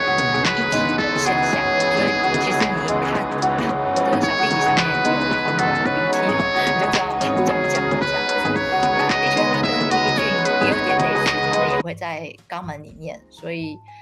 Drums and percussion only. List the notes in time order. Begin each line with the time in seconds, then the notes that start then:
0.18 closed hi-hat, low conga, shaker
0.35 shaker
0.45 kick, clap, shaker
0.62 shaker
0.72 closed hi-hat, shaker
0.89 shaker
0.99 kick, shaker
1.16 low conga, shaker
1.26 closed hi-hat, shaker
1.43 shaker
1.53 kick, shaker
1.80 closed hi-hat, shaker
1.97 shaker
2.07 kick, shaker
2.24 shaker
2.34 closed hi-hat, low conga, shaker
2.50 shaker
2.61 kick, clap, shaker
2.77 shaker
2.88 closed hi-hat, shaker
3.05 shaker
3.15 kick, shaker
3.32 shaker
3.42 closed hi-hat, shaker
3.58 low conga, shaker
3.69 kick, shaker
3.96 closed hi-hat, shaker
4.13 shaker
4.23 kick, shaker
4.51 closed hi-hat, low conga, shaker
4.67 shaker
4.77 kick, clap, shaker
4.94 shaker
5.05 closed hi-hat, shaker
5.21 shaker
5.31 kick, shaker
5.48 low conga, shaker
5.59 closed hi-hat, shaker
5.75 shaker
5.86 kick, shaker
6.13 closed hi-hat, shaker
6.29 shaker
6.40 kick, shaker
6.56 shaker
6.67 closed hi-hat, low conga, shaker
6.83 shaker
6.94 kick, clap, shaker
7.10 shaker
7.21 closed hi-hat, shaker
7.37 shaker
7.48 kick, shaker
7.64 shaker
7.75 closed hi-hat, shaker
7.91 low conga, shaker
8.02 kick, shaker
8.29 closed hi-hat, darbuka ka, darbuka tek, shaker
8.45 shaker
8.56 kick, shaker
8.83 closed hi-hat, low conga, shaker
8.99 shaker
9.10 kick, clap, shaker
9.25 darbuka dum, shaker
9.37 closed hi-hat, shaker
9.54 darbuka dum, shaker
9.64 kick, shaker
9.81 low conga, shaker
9.91 closed hi-hat, shaker
10.08 darbuka dum, shaker
10.18 kick, shaker
10.45 closed hi-hat, darbuka ka, darbuka tek, shaker
10.62 shaker
10.72 kick, shaker
10.89 shaker
10.99 closed hi-hat, darbuka dum, low conga, shaker
11.16 shaker
11.26 kick, clap, shaker
11.42 darbuka dum, shaker
11.53 closed hi-hat, shaker
11.70 shaker